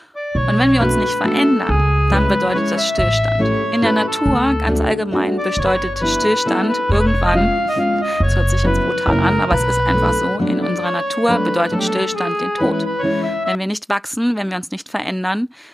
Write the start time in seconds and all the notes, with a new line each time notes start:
0.16 D5
0.35 B1 C#5
0.79 A3 B3 D4 F#4 B4
1.24 A3 B3 D4 F#4 A4
1.69 C#2 G#4
2.11 G#3 C#4 E4 G#4 B4
2.53 G#3 C#4 E4 G#4 C#5
2.77 E5
2.98 A1 E5
3.39 A3 C#4 E4 G4 C#5
3.81 A3 C#4 E4 G4 B4
4.07 A4
4.26 D2
4.67 A3 C4 D4 F#4
5.11 A3 C4 D4 F#4
5.38 D5
5.57 G1 C#5
5.65 B4
5.73 C#5
5.95 C#5
6.01 G3 B3 D4 E4 B4
6.46 G3 B3 D4 E4 A4
6.69 B4
6.89 F1 C#5
7.00 B4
7.06 C#5
7.26 D#5
7.33 G#3 B3 C#4 F4 F5
7.69 D#5
7.76 G#3 B3 C#4 F4 F5
8.01 D#5
8.20 F#1 C#5
8.63 F#3 B3 C#4 E4 B4
9.07 F#1 F#3 A#3 C#4 E4 A#4
9.51 B1 B4
9.93 F#3 A3 B3 D4
10.39 F#3 A3 B3 D4
10.62 D5
10.84 C#5
11.28 F#3 A3 B3 D4 B4
11.71 F#3 A3 B3 D4 A4
11.78 G4
11.86 A4
12.15 G#4
12.59 E3 G#3 C#4 E4 B4
12.72 B4
12.86 B4
12.99 E3 C#5
13.04 G#3 C#4 E4
13.23 E5
13.45 E5